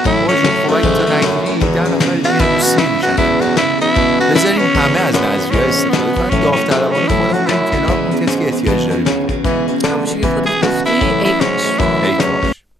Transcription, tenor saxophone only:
X:1
M:4/4
L:1/8
Q:"Swing" 1/4=153
K:E
V:1 name="Tenor saxophone"
E C2 A,4- A, | z3 F E F E F | E F E E2 F E C- | C C B,2 C2 B,2 |
C C A, C E F E2- | E2 z6 | z4 z G F E- | E E C2 E2 C2 |]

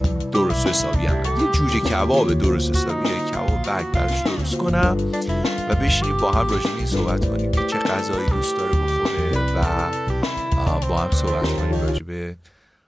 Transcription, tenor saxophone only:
X:1
M:4/4
L:1/16
Q:1/4=100
K:C
V:1 name="Tenor saxophone"
z2 G E3 D2 G6 z2 | z2 ^F ^D3 ^E2 F2 E4 z2 | z2 D E F4 G6 z2 | z2 G A3 B G6- G B2 |
A3 G E3 D C6 z2 |]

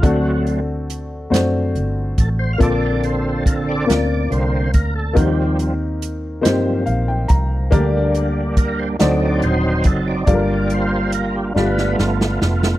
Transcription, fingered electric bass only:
X:1
M:6/8
L:1/8
Q:3/8=47
K:Gm
V:1 name="Fingered electric bass" clef=bass
D,,3 ^F,, G,,, A,,, | B,,,3 D,, C,, D,, | E,,3 G,, B,,, C,, | D,,3 D,, E,,, ^F,,, |
G,,,3 G,,, G,,, F,,, |]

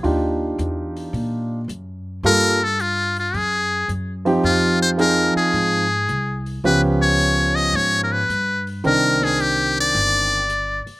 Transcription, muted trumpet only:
X:1
M:4/4
L:1/16
Q:"Swing" 1/4=109
K:Cm
V:1 name="Muted trumpet"
z16 | B2 =A2 F2 F2 ^G4 z4 | F2 c2 B2 A8 z2 | _c2 _d4 e2 d3/2 B/2 c4 z2 |
B2 A2 G2 d8 z2 |]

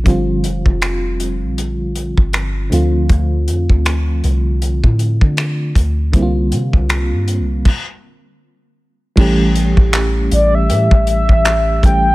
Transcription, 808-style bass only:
X:1
M:4/4
L:1/16
Q:"Swing 16ths" 1/4=79
K:Dm
V:1 name="808-style bass" clef=bass
G,,,2 F,,, F,,,4 B,,,4 G,,,3 D,,2 | D,,2 F,, D,,3 C,,3 A,,2 D,3 D,,2 | C,,2 C, C,,2 G,,3/2 C,,3/2 z8 | [K:Aphr] A,,,3 A,,,3 A,,,2 A,, A,,,2 A,,,3 A,,,2 |]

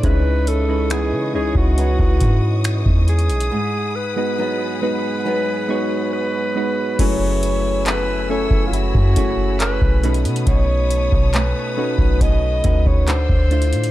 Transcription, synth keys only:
X:1
M:4/4
L:1/16
Q:1/4=69
K:F#dor
V:1 name="Synth keys"
[G,CDEB]2 z [G,CDEB]2 z [G,CDEc]4- [G,CDEc] z4 z | z3 [G,B,DFB]2 z [G,B,DFB]3 z [G,B,DFc]3 z [G,B,DFB] z | [A,CEGB]4 z2 [A,CEcg]3 z [A,CEGc]4 [A,CDFB]2- | [A,CDFB]4 z2 [A,CDFB]3 z [A,CDFB]2 z2 [A,=DE=F=c] z |]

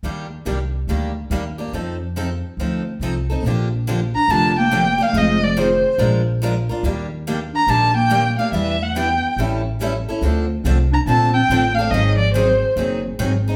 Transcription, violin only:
X:1
M:4/4
L:1/8
Q:"Swing" 1/4=142
K:Bb
V:1 name="Violin"
z8 | z8 | z3 b a g2 f | e d c2 z4 |
z3 b a g2 f | =e _g =g2 z4 | z3 b a g2 f | e d c2 z4 |]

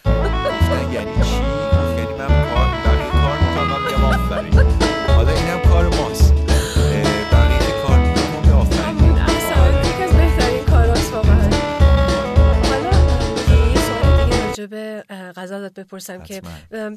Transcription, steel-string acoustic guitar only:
X:1
M:4/4
L:1/8
Q:"Swing" 1/4=214
K:A
V:1 name="Steel-string acoustic guitar"
[A,,E,A,CE] [A,CE] [E,A,CE] [A,CE] [A,,E,A,CE] [A,CE] [E,A,CE] [A,CE] | [A,,E,A,CE] [A,CE] [E,A,CE] [A,CE] [A,,E,A,CE] [A,CE] [E,A,CE] [A,CE] | [D,A,DF] [A,DF] [D,A,DF] [A,DF] [D,A,DF] [A,DF] [D,A,DF] [A,DF] | [E,,B,,E,G,DE] [E,G,DE] [E,G,DE] [E,G,DE] [E,,B,,E,G,DE] [E,G,DE] [E,G,DE] [E,G,DE] |
[A,,E,A,CE] [A,CE] [A,,E,A,CE] [A,CE] [E,A,CE] [A,CE] [A,,E,A,CE] [A,CE] | [A,,E,A,CE] [A,CE] [A,,E,A,CE] [A,CE] [E,A,CE] [A,CE] [A,,E,A,CE] [A,CE] | [D,A,DF] [A,DF] [D,A,DF] [A,DF] [D,A,DF] [A,DF] [D,A,DF] [A,DF] | [E,,B,,E,G,DE] [E,G,DE] [E,,B,,E,G,DE] [E,G,DE] [E,G,DE] [E,G,DE] [E,,B,,E,G,DE] [E,G,DE] |
[A,,E,A,CE] [A,CE] [A,,E,A,CE] [A,CE] [E,A,CE] [A,CE] [A,,E,A,CE] [A,CE] | [A,,E,A,CE] [A,CE] [A,,E,A,CE] [A,CE] [E,A,CE] [A,CE] [A,,E,A,CE] [A,CE] | [E,,B,,E,G,DE] [E,G,DE] [E,,B,,E,G,DE] [E,G,DE] [E,G,DE] [E,G,DE] [E,,B,,E,G,DE] [E,G,DE] | [A,,E,A,CE] [A,CE] [A,,E,A,CE] [A,CE] [E,A,CE] [A,CE] [A,,E,A,CE] [A,CE] |
[A,,E,A,CE] [A,CE] [A,,E,A,CE] [A,CE] [E,A,CE] [A,CE] [A,,E,A,CE] [CE] |]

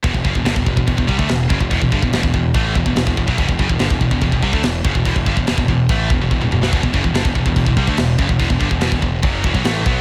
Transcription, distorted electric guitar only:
X:1
M:4/4
L:1/16
Q:1/4=144
K:Em
V:1 name="Distorted electric guitar" clef=bass
[E,,B,,] [E,,B,,] [F,,^C,] [E,,B,,] [G,,D,] [E,,B,,] [E,,B,,] [E,,B,,] [E,,B,,] [E,,B,,] [=C,G,] [D,A,] [E,,B,,]2 [F,,^C,] [E,,B,,] | [E,,B,,] [E,,B,,] [G,,D,] [E,,B,,] [E,,B,,] [E,,B,,] [E,,B,,]2 [A,,E,A,]2 [E,,B,,] [E,,B,,] [E,,B,,] [E,,B,,] [E,,B,,] [B,,F,] | [E,,B,,] [E,,B,,] [F,,^C,] [E,,B,,] [G,,D,] [E,,B,,] [E,,B,,] [E,,B,,] [E,,B,,] [E,,B,,] [=C,G,] [D,A,] [E,,B,,]2 [F,,^C,] [E,,B,,] | [E,,B,,] [E,,B,,] [G,,D,] [E,,B,,] [E,,B,,] [E,,B,,] [E,,B,,]2 [A,,E,A,]2 [E,,B,,] [E,,B,,] [E,,B,,] [E,,B,,] [E,,B,,] [B,,F,] |
[E,,B,,] [E,,B,,] [F,,^C,] [E,,B,,] [G,,D,] [E,,B,,] [E,,B,,] [E,,B,,] [E,,B,,] [E,,B,,] [=C,G,] [D,A,] [E,,B,,]2 [F,,^C,] [E,,B,,] | [E,,B,,] [E,,B,,] [G,,D,] [E,,B,,] [E,,B,,] [E,,B,,] [E,,B,,]2 [F,,^C,F,]2 [E,,B,,] [B,,F,] [A,,E,A,]2 [B,,F,B,]2 |]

